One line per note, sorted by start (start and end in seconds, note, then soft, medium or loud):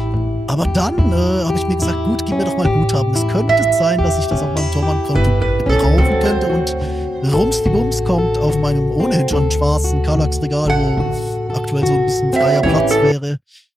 0.00 0.36 A1 medium
0.00 0.98 E4 medium
0.00 0.64 G4 medium
0.14 0.91 A2 medium
0.65 0.90 E2 medium
0.65 1.49 G4 medium
0.98 2.29 E2 medium
0.98 1.75 A2 medium
0.98 1.81 E4 medium
1.50 2.61 G4 medium
1.82 2.59 A2 medium
1.82 2.61 E4 medium
2.32 2.60 C#4 medium
2.64 3.70 A1 medium
2.64 3.41 A2 medium
2.64 3.97 G4 medium
3.16 4.31 E4 medium
3.48 4.25 A2 medium
3.48 5.12 E5 loud
3.99 4.25 E2 medium
3.99 4.81 G4 medium
4.31 4.97 E2 medium
4.31 5.08 A2 medium
4.31 4.57 C#4 medium
4.57 5.14 E4 soft
4.83 5.94 G4 medium
5.15 5.38 G1 medium
5.15 5.92 A2 medium
5.15 5.95 E4 medium
5.15 5.40 B4 medium
5.41 5.64 A1 medium
5.41 5.69 B4 medium
5.66 5.81 B1 medium
5.66 5.95 C#4 medium
5.66 5.97 A4 medium
5.83 5.97 C#2 medium
5.98 7.03 D2 medium
5.98 6.75 D3 medium
5.98 9.28 F#3 medium
5.98 8.99 C4 medium
5.98 6.49 F#4 medium
5.98 6.25 A4 medium
6.25 8.72 C5 medium
6.50 7.66 F#4 medium
6.81 7.58 D3 medium
7.33 7.58 A1 medium
7.33 8.18 A4 medium
7.65 8.96 A1 medium
7.65 8.42 D3 medium
7.65 8.48 F#4 medium
8.18 9.33 A4 medium
8.49 9.25 D3 medium
8.49 9.28 F#4 medium
9.00 9.28 C4 medium
9.31 10.36 D2 medium
9.31 10.08 D3 medium
9.31 10.67 A4 medium
9.84 10.98 F#4 medium
10.15 10.91 D3 medium
10.65 10.90 A1 medium
10.65 11.49 A4 medium
10.70 12.32 F#5 loud
10.97 12.27 A1 medium
10.97 11.75 D3 medium
10.97 11.82 F#4 medium
11.50 12.67 A4 medium
11.82 12.58 D3 medium
11.82 12.61 F#4 medium
12.33 12.60 C4 medium
12.33 12.63 E5 medium
12.63 13.12 A1 medium
12.63 13.12 A2 medium
12.63 13.12 E3 medium
12.63 13.12 C#4 medium
12.63 13.12 E4 medium
12.63 12.90 C#5 medium
12.67 13.12 G4 medium
12.91 13.12 A4 medium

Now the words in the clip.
Aber dann äh, habe ich mir gesagt, gut, gib mir doch mal Guthaben. Es könnte sein, dass ich das auf meinem Thomann-Konto gebrauchen könnte und Rums die Bums kommt auf meinem ohnehin schon schwarzen Kallax-Regal, wo aktuell so ein bisschen freier Platz wäre,